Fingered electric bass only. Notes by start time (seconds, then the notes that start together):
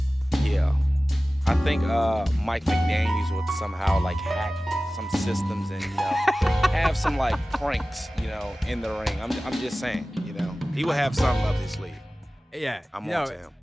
Already playing: C2
0.32 C#2
1.47 D#2
2.66 E2
3.87 F2
5.13 G2
6.42 G#1
11.19 G#1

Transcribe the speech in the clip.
Yeah. I think uh, Mike McDaniels would somehow like hack some systems and you know have some like pranks, you know, in the ring. I'm I'm just saying, you know, he would have something up his sleeve. Uh, yeah, I'm no, on to him.